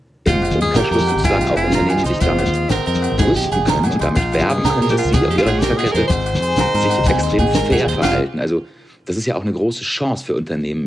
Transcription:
0.26 F1 F2 G#3 F4 C5, kick, closed hi-hat, muted conga, low conga, low agogo, shekere
0.42 closed hi-hat, low agogo, shekere
0.51 D#2, high conga, low conga, shekere
0.60 F4 G#4, closed hi-hat
0.69 low conga
0.74 G#1 F3 G4 A#4, muted steel-string acoustic guitar stroke, snare, closed hi-hat, muted conga, low agogo, shekere
0.84 low conga
0.91 F2 G#3 A#4, closed hi-hat
0.99 high conga, low conga, shekere
1.07 C4, closed hi-hat, low agogo
1.15 G#1, low conga
1.23 G#3 F4 G#4, muted steel-string acoustic guitar stroke, kick, closed hi-hat, muted conga, low agogo, shekere
1.31 shekere
1.39 C2 G4, closed hi-hat
1.46 shekere
1.50 high conga, low conga
1.56 F1 C4 F4 G#4, closed hi-hat, low conga, low agogo
1.66 low conga
1.72 F3 A#4, muted steel-string acoustic guitar stroke, snare, closed hi-hat, muted conga, low conga, shekere
1.80 F2, low conga
1.89 G#3 G#4, closed hi-hat, low agogo, shekere
1.98 high conga, shekere
2.04 C2 D#4 C5, closed hi-hat, low conga, shekere
2.14 low conga
2.20 F1 F2 G#3 F4 C5, kick, closed hi-hat, muted conga, low conga, low agogo, shekere
2.38 closed hi-hat, low agogo, shekere
2.46 D#2, high conga, low conga, shekere
2.54 C4, closed hi-hat, low conga
2.63 low conga
2.69 G#1 F3 C4 A#4, snare, closed hi-hat, muted conga, low agogo, shekere
2.78 low conga
2.86 F2 G#3 A#4, closed hi-hat
2.95 high conga, low conga, shekere
3.02 closed hi-hat, low agogo
3.11 G#1, low conga
3.18 F2 G#3 G#4, kick, closed hi-hat, muted conga, low agogo, shekere
3.27 shekere
3.36 C2 G4, closed hi-hat
3.43 high conga, low conga, shekere
3.51 F1 G#4, closed hi-hat, low agogo
3.61 low conga
3.67 F2 A#4, snare, closed hi-hat, muted conga, low conga, shekere
3.76 F2, low conga
3.83 G2 G#4, closed hi-hat, low agogo, shekere
3.91 high conga, low conga, shekere
3.99 C2 G#2 C5, closed hi-hat, low conga, shekere
4.09 low conga
4.15 A#1 A#2 G#3 F4 C5, kick, closed hi-hat, muted conga, low conga, low agogo, shekere
4.32 closed hi-hat, low agogo, shekere
4.39 G2, high conga, low conga, shekere
4.49 C#4 G#4, closed hi-hat
4.58 low conga
4.64 C#2 F3 C#4 A#4, snare, closed hi-hat, muted conga, low agogo, shekere
4.74 low conga
4.80 A#2 A#4, closed hi-hat
4.89 G4, high conga, low conga, shekere
4.98 C#4 F4, closed hi-hat, low agogo
5.05 C#2, low conga
5.13 A#2 G#3 G#4, kick, closed hi-hat, muted conga, low agogo, shekere
5.22 shekere
5.30 F2 G4, closed hi-hat
5.38 F4, high conga, low conga, shekere
5.43 A#1 C#4 F4, closed hi-hat
5.47 G#4, low agogo
5.55 G4, low conga
5.62 F3 C#4 A#4, snare, closed hi-hat, muted conga, low conga, shekere
5.70 A#2, low conga
5.77 G#3 G#4, closed hi-hat, low agogo, shekere
5.86 high conga, low conga, shekere
5.92 F2 A#4 C5, closed hi-hat, low conga, shekere
6.03 low conga
6.08 G#1 G#2 C4 C5, kick, closed hi-hat, muted conga, low conga, low agogo, shekere
6.20 shekere
6.26 closed hi-hat, low conga, low agogo
6.34 F2, high conga, low conga, shekere
6.42 G#4, closed hi-hat, low conga
6.51 shekere
6.56 C2 D#3 D#4, snare, closed hi-hat, muted conga, low agogo, shekere
6.60 A#4
6.65 low conga, shekere
6.74 G#2 C4 A#4, closed hi-hat
6.81 high conga, shekere
6.90 D#4, closed hi-hat, low agogo, shekere
6.98 C2, low conga
7.04 G#2 C4, kick, closed hi-hat, low agogo, shekere
7.08 G#4, muted conga
7.14 low conga, shekere
7.22 D#2 C5, closed hi-hat, low conga
7.29 high conga, low conga, shekere
7.38 G#1 G#4, kick, closed hi-hat, low agogo
7.49 low conga
7.54 A#2 A#4, snare, closed hi-hat, muted conga, low conga, shekere
7.62 G#2
7.70 G#2 G#4, kick, closed hi-hat, low conga, low agogo, shekere
7.78 high conga, shekere
7.86 D#2 G2 C5, closed hi-hat, low conga
7.95 low conga
8.02 F1 F2 F3 G#3 F4 F5, snare, crash, muted conga, low agogo, shekere
8.06 C4 G#4

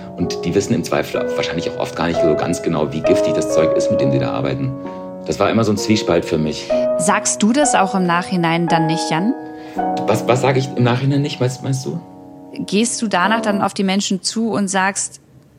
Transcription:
Already playing: B1 F#3 D5
0.22 F#4 G#4
1.14 E2 B4
2.14 G#3 E5
3.04 D#4 G#4 D#5
3.50 C#5
3.98 F#2
4.85 F#3
5.76 F4 A#4
6.70 B2 D#5
7.63 B3 F#5
8.68 D#4 A#4 G#5
9.75 F#2 F#3 C#4 D#4 A#4 F#5
13.23 D2
13.48 A2

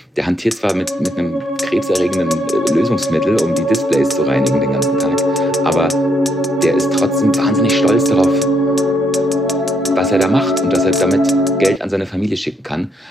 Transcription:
0.50 C#4 F#4 C#5, closed hi-hat
0.69 closed hi-hat
0.87 closed hi-hat
1.05 closed hi-hat
1.59 closed hi-hat
1.95 closed hi-hat
2.13 closed hi-hat
2.31 closed hi-hat
2.49 closed hi-hat
2.67 closed hi-hat
3.03 closed hi-hat
3.38 A4, closed hi-hat
3.56 closed hi-hat
3.75 closed hi-hat
3.93 closed hi-hat
4.10 closed hi-hat
4.46 closed hi-hat
4.82 closed hi-hat
5.00 closed hi-hat
5.18 closed hi-hat
5.36 closed hi-hat
5.54 closed hi-hat
5.72 closed hi-hat
5.90 closed hi-hat
6.26 A4 C#5, closed hi-hat
6.44 closed hi-hat
6.62 closed hi-hat
6.80 closed hi-hat
6.98 closed hi-hat
7.34 closed hi-hat
7.70 closed hi-hat
7.88 closed hi-hat
8.06 closed hi-hat
8.24 closed hi-hat
8.42 closed hi-hat
8.78 closed hi-hat
9.13 E5, closed hi-hat
9.32 closed hi-hat
9.50 closed hi-hat
9.68 closed hi-hat
9.85 closed hi-hat
10.21 closed hi-hat
10.57 closed hi-hat
10.75 closed hi-hat
10.93 closed hi-hat
10.96 closed hi-hat
10.98 closed hi-hat
11.00 closed hi-hat
11.11 closed hi-hat
11.29 closed hi-hat
11.47 closed hi-hat
11.65 closed hi-hat

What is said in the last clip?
der hantiert zwar mit, mit einem krebserregenden äh, Lösungsmittel, um die Displays zu reinigen den ganzen Tag, aber der ist trotzdem wahnsinnig stolz darauf, was er da macht und dass er damit Geld an seine Familie schicken kann.